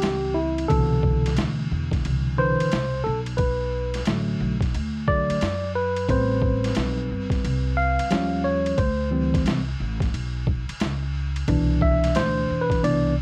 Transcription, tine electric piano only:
0.00 0.65 E3 medium
0.00 0.65 G3 soft
0.00 0.66 C4 medium
0.00 0.38 G4 medium
0.34 0.67 E4 medium
0.68 3.02 B2 medium
0.68 2.36 D3 medium
0.68 2.37 E3 soft
0.68 1.32 A4 loud
2.37 2.68 D3 medium
2.37 2.69 E3 soft
2.37 2.68 B4 medium
2.37 3.02 C5 loud
3.04 3.19 A4 medium
3.37 4.02 B4 medium
4.07 4.55 D3 medium
4.07 4.56 F#3 soft
4.07 4.56 A3 medium
5.08 5.38 D3 soft
5.08 5.39 F#3 soft
5.08 5.38 A3 medium
5.08 5.71 D5 loud
5.75 6.07 B4 medium
6.09 8.08 G3 soft
6.09 8.07 C4 medium
6.09 8.08 B4 medium
6.09 6.73 C5 medium
7.77 8.47 F5 loud
8.11 8.75 F3 medium
8.11 8.75 G3 soft
8.11 8.75 C#4 medium
8.45 8.80 C#5 medium
8.78 9.42 C5 medium
9.11 9.60 E3 medium
9.11 9.60 G3 soft
9.11 9.61 C4 medium
11.48 13.22 B2 soft
11.48 12.82 E3 medium
11.48 12.82 D4 medium
11.82 12.17 E5 medium
12.16 12.62 C5 medium
12.61 12.82 B4 medium
12.83 13.13 E3 medium
12.83 13.14 B3 soft
12.83 13.14 D4 medium
12.83 13.15 D5 medium

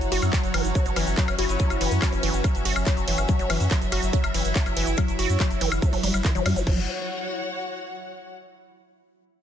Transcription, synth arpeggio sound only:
0.12 0.18 F#4 loud
0.33 0.39 F#3 loud
0.54 0.61 E3 medium
0.75 0.82 F#3 medium
0.86 0.92 F#3 medium
0.96 1.03 E3 loud
1.17 1.21 F#3 loud
1.39 1.45 F#4 loud
1.60 1.66 F#3 loud
1.81 1.87 E3 medium
2.02 2.09 F#3 medium
2.13 2.19 F#3 medium
2.23 2.30 E3 loud
2.44 2.48 F#3 loud
2.65 2.72 F#4 loud
2.87 2.93 F#3 loud
3.08 3.14 E3 medium
3.29 3.35 F#3 medium
3.39 3.46 F#3 medium
3.50 3.56 E3 loud
3.71 3.75 F#3 medium
3.92 3.99 F#4 loud
4.13 4.20 F#3 loud
4.34 4.41 E3 medium
4.55 4.62 F#3 medium
4.66 4.73 F#3 medium
4.77 4.83 E3 loud
4.98 5.02 F#3 loud
5.19 5.25 F#4 loud
5.40 5.47 F#3 loud
5.61 5.68 E3 medium
5.82 5.89 F#3 medium
5.93 5.99 F#3 medium
6.03 6.13 G3 medium
6.25 6.31 E3 medium
6.35 6.39 F#3 loud
6.46 6.52 G3 medium
6.56 6.63 F#3 medium
6.67 6.86 F#3 loud

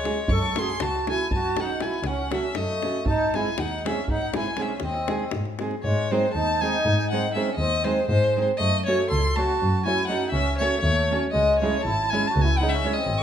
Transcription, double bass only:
0.28 0.59 F#2 loud
0.81 1.11 C#2 medium
1.31 1.47 F#2 medium
2.03 2.34 C#2 medium
2.55 2.86 F#2 medium
3.06 3.37 G#2 medium
3.58 3.89 D#2 medium
4.10 4.25 G#2 medium
4.81 5.12 D#2 medium
5.33 5.64 G#2 medium
5.84 6.15 G#2 loud
6.35 6.66 D#2 medium
6.85 7.29 G#2 loud
7.58 7.88 D#2 loud
8.09 8.25 G#2 loud
8.60 8.90 F#2 loud
9.12 9.42 C#2 loud
9.62 10.05 F#2 loud
10.33 10.63 C#2 loud
10.83 11.00 D#2 loud
11.35 11.65 C#2 loud
11.85 12.16 G#1 loud
12.36 12.79 C#2 loud
13.07 13.23 G#1 loud

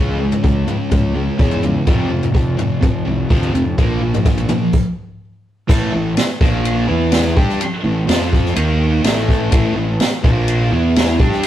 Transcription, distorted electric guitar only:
0.00 0.17 C#3 medium
0.00 0.18 G#3 loud
0.00 0.18 C#4 medium
0.19 0.41 C#3 medium
0.19 0.41 G#3 medium
0.43 0.65 C#3 medium
0.43 0.65 G#3 medium
0.67 0.89 C#3 medium
0.67 0.89 G#3 medium
0.91 1.13 C#3 medium
0.91 1.13 G#3 medium
1.15 1.36 C#3 medium
1.15 1.37 G#3 medium
1.38 1.61 C#3 medium
1.38 1.61 G#3 loud
1.38 1.62 C#4 loud
1.63 1.84 C#3 medium
1.63 1.85 G#3 medium
1.86 2.09 F2 loud
1.86 2.09 C3 loud
1.86 2.09 F3 loud
2.10 2.32 F2 medium
2.10 2.32 C3 medium
2.34 2.56 F2 medium
2.34 2.56 C3 medium
2.57 2.79 F2 medium
2.57 2.79 C3 medium
2.81 3.03 F2 medium
2.81 3.04 C3 medium
3.05 3.27 F2 medium
3.05 3.27 C3 medium
3.29 3.52 F2 loud
3.29 3.52 C3 medium
3.29 3.53 F3 loud
3.53 3.75 F2 medium
3.53 3.75 C3 medium
3.77 4.00 A#2 medium
3.77 4.00 F3 loud
3.77 4.00 A#3 loud
4.01 4.23 A#2 medium
4.01 4.23 F3 medium
4.25 4.47 A#2 medium
4.25 4.47 F3 medium
4.49 4.71 A#2 medium
4.49 4.71 F3 medium
5.68 5.92 A2 loud
5.68 5.92 E3 loud
5.68 5.92 A3 loud
5.93 6.12 A2 medium
5.93 6.12 E3 medium
6.40 6.87 A#2 medium
6.40 6.88 F3 loud
6.40 6.88 A#3 loud
6.88 7.35 E3 loud
6.88 7.35 B3 loud
6.88 7.36 E4 loud
7.36 7.59 G3 medium
7.36 7.60 D4 loud
7.36 7.60 G4 loud
7.84 8.03 A2 medium
7.84 8.03 E3 medium
8.07 8.55 F3 loud
8.07 8.55 C4 loud
8.07 8.56 F4 loud
8.55 9.03 D#3 medium
8.55 9.03 A#3 loud
8.55 9.03 D#4 loud
9.04 9.50 A2 loud
9.04 9.51 E3 loud
9.04 9.51 A3 loud
9.51 9.74 A2 loud
9.51 9.75 E3 loud
9.51 9.75 A3 loud
9.76 9.95 A2 medium
9.76 9.95 E3 medium
10.23 10.70 A#2 loud
10.23 10.70 F3 loud
10.23 10.71 A#3 loud
10.71 11.18 E3 medium
10.71 11.18 B3 loud
10.71 11.19 E4 loud
11.19 11.42 G3 loud
11.19 11.43 D4 loud
11.19 11.43 G4 loud

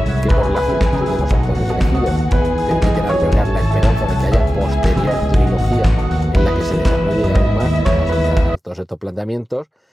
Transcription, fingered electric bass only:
0.06 0.31 C2 medium
0.31 0.50 C#2 loud
0.68 0.78 C#3 medium
0.93 1.03 C#3 medium
1.19 1.28 C#2 loud
1.31 1.51 B1 loud
1.57 1.77 A1 medium
1.81 2.01 C#2 medium
2.08 2.27 D#2 medium
2.32 2.52 E2 loud
2.71 2.80 E3 medium
2.96 3.06 E3 medium
3.22 3.31 E2 medium
3.33 3.59 A1 loud
3.59 3.78 G#1 medium
3.83 4.03 A1 medium
4.09 4.28 C2 medium
4.34 4.54 C#2 loud
4.59 4.79 C#2 medium
4.96 5.06 C#3 loud
5.22 5.32 C#2 loud
5.34 5.54 B1 loud
5.59 5.79 G#1 loud
5.84 6.04 A1 medium
6.11 6.30 D#2 medium
6.35 6.55 E2 loud
6.73 6.83 E3 loud
6.99 7.08 E3 medium
7.24 7.34 F#2 loud
7.36 7.56 G#2 medium
7.62 7.82 D#2 medium
7.86 8.14 E2 medium
8.14 8.37 D#2 loud
8.37 8.55 E2 loud

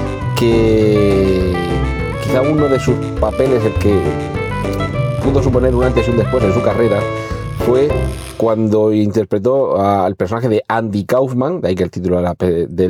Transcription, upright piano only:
0.00 0.12 B3 medium
0.00 0.13 D4 medium
0.00 0.13 G4 medium
0.51 0.72 B3 medium
0.51 0.72 D4 medium
0.51 0.72 G4 medium
1.10 1.31 C4 medium
1.10 1.31 E4 medium
1.10 1.31 G4 medium
1.69 1.90 C4 medium
1.69 1.90 E4 medium
1.69 1.90 A4 medium
2.28 2.49 C#4 medium
2.28 2.49 E4 medium
2.28 2.49 A4 medium
2.87 3.08 C#4 medium
2.87 3.08 E4 medium
2.87 3.08 A4 medium
3.45 3.67 D4 medium
3.45 3.67 F4 medium
3.45 3.67 A4 medium
4.04 4.26 D4 medium
4.04 4.26 F4 medium
4.04 4.26 A4 medium
4.64 4.85 D4 medium
4.64 4.85 G4 medium
4.64 4.85 B4 medium
5.23 5.44 D4 medium
5.23 5.44 G4 medium
5.23 5.44 B4 medium
5.82 6.03 E4 medium
5.82 6.03 G4 medium
5.82 6.03 C5 medium
6.41 6.62 E4 medium
6.41 6.62 G4 medium
6.41 6.62 C5 medium
7.01 7.21 E4 medium
7.01 7.22 A4 medium
7.01 7.22 C#5 medium
7.60 7.80 E4 medium
7.60 7.81 A4 medium
7.60 7.81 C#5 medium
7.90 8.03 E4 medium
7.90 8.03 G4 medium
7.90 8.03 C5 medium

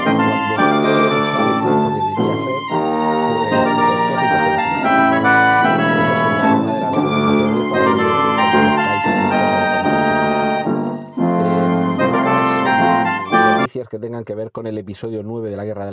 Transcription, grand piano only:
0.05 0.28 A1 medium
0.05 0.28 A2 medium
0.05 0.27 D#3 medium
0.05 0.28 A3 medium
0.05 0.28 C4 medium
0.05 0.28 A4 medium
0.55 1.33 D2 medium
0.55 1.33 D3 medium
0.55 1.33 G3 medium
0.55 1.33 A3 medium
0.55 1.34 G4 medium
1.37 1.60 A1 medium
1.37 1.60 A2 medium
1.37 1.60 D3 medium
1.37 1.60 G3 soft
1.37 1.60 A3 medium
1.37 1.60 G4 medium
1.63 1.86 D2 medium
1.63 1.86 D3 medium
1.63 1.86 F#3 medium
1.63 1.87 A3 medium
1.63 1.87 F#4 medium
2.17 2.40 A1 medium
2.17 2.40 A2 medium
2.17 2.40 D3 medium
2.17 2.40 F#3 medium
2.17 2.40 A3 medium
2.17 2.40 F#4 medium
2.69 3.47 D#2 medium
2.69 2.71 D#3 medium
2.69 3.47 D#3 medium
2.69 3.47 G3 medium
2.69 3.47 A#3 medium
2.74 3.48 G4 medium
3.49 4.27 A#1 medium
3.49 4.27 A#2 medium
3.49 4.26 D#3 medium
3.49 4.27 G3 soft
3.49 4.28 A#3 medium
3.49 4.28 G4 medium
4.30 4.53 D#2 medium
4.30 4.53 D#3 medium
4.30 4.53 G3 medium
4.30 4.53 A#3 medium
4.30 4.53 G4 medium
4.64 4.71 F#1 soft
4.71 4.78 G1 soft
4.76 4.84 G#1 medium
4.81 5.59 A1 medium
4.81 5.59 A2 medium
4.81 5.58 C#3 medium
4.81 5.59 G3 medium
4.81 5.59 A3 medium
4.86 5.60 E4 medium
5.61 6.38 E1 medium
5.61 6.38 E2 medium
5.61 6.37 C#3 medium
5.61 6.38 G3 medium
5.61 6.38 A3 medium
5.61 6.39 E4 medium
6.42 6.64 A1 medium
6.42 6.64 A2 medium
6.42 6.64 C#3 medium
6.42 6.64 G3 medium
6.42 6.64 A3 medium
6.42 6.65 E4 medium
6.75 6.82 B1 soft
6.82 6.88 C2 medium
6.89 6.95 C#2 medium
6.95 7.70 D2 medium
6.95 7.69 D3 medium
6.95 7.69 F#3 medium
6.95 7.70 A3 medium
6.95 7.71 F#4 medium
7.71 8.48 A1 medium
7.71 8.48 A2 medium
7.71 8.47 D3 medium
7.71 8.48 F#3 medium
7.71 8.48 A3 medium
7.75 8.49 F#4 medium
8.52 8.75 D2 medium
8.52 8.74 D3 medium
8.52 8.74 F#3 medium
8.52 8.75 A3 medium
8.52 8.74 F#4 medium
9.03 9.80 G1 medium
9.03 9.81 G2 medium
9.03 9.80 D3 medium
9.03 9.80 G3 medium
9.03 9.81 A#3 medium
9.03 9.81 F4 medium
9.83 10.61 D2 medium
9.83 9.84 D3 medium
9.83 10.61 D3 medium
9.83 10.61 G3 medium
9.83 10.61 A#3 medium
9.83 10.62 F4 medium
10.65 10.88 G1 medium
10.65 10.88 G2 medium
10.65 10.87 D3 medium
10.65 10.87 G3 medium
10.65 10.87 A#3 medium
10.65 10.88 F4 medium
11.17 11.95 F2 medium
11.17 11.94 C3 medium
11.17 11.95 F3 medium
11.17 11.95 A3 medium
11.17 11.96 F4 medium
11.97 12.75 C2 medium
11.97 11.99 C3 medium
11.97 12.75 C3 medium
11.97 12.75 F3 medium
11.97 12.75 A3 medium
11.97 12.76 F4 medium
12.78 13.01 F2 medium
12.78 13.00 C3 medium
12.78 13.01 F3 medium
12.78 13.01 A3 medium
12.78 13.01 F4 medium
13.30 13.66 D2 medium
13.30 13.31 D3 medium
13.30 13.66 D3 medium
13.30 13.66 F3 medium
13.30 13.66 A3 medium
13.30 13.66 F4 medium

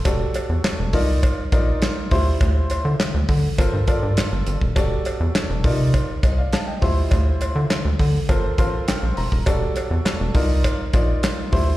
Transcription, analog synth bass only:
0.05 0.26 E1 loud
0.49 0.60 E2 medium
0.79 0.95 E1 medium
0.93 1.24 C2 loud
1.52 1.73 A#1 medium
2.11 2.32 D2 loud
2.41 2.61 D2 loud
2.85 2.95 D3 medium
3.14 3.25 D2 loud
3.29 3.49 D3 medium
3.58 3.69 G1 loud
3.73 3.84 G2 medium
4.03 4.13 G2 medium
4.32 4.42 G1 medium
4.47 4.57 G1 loud
4.61 4.72 D#1 medium
4.76 4.97 E1 loud
5.20 5.31 E2 loud
5.50 5.66 E1 loud
5.64 5.95 C3 medium
6.23 6.44 C2 medium
6.82 7.03 D2 loud
7.12 7.32 D2 loud
7.55 7.66 D3 loud
7.85 7.95 D2 loud
8.00 8.20 D3 medium
8.29 8.50 G1 loud
8.58 8.79 A1 medium
9.03 9.13 A#1 medium
9.17 9.28 E1 loud
9.32 9.42 D#1 loud
9.47 9.67 E1 loud
9.91 10.01 E2 medium
10.20 10.30 E1 loud
10.35 10.66 C2 loud
10.94 11.14 A#1 loud
11.53 11.73 D2 loud

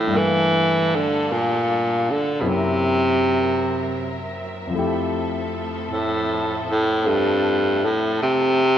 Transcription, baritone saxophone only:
0.00 0.19 A2 medium
0.17 0.97 E3 medium
0.95 1.33 D3 medium
1.32 2.12 A#2 medium
2.11 2.42 D3 medium
2.41 2.50 B2 soft
2.48 4.39 C3 medium
5.91 6.64 A2 medium
6.70 7.09 A2 medium
7.07 7.86 G2 medium
7.85 8.21 A2 medium
8.22 8.78 C3 medium

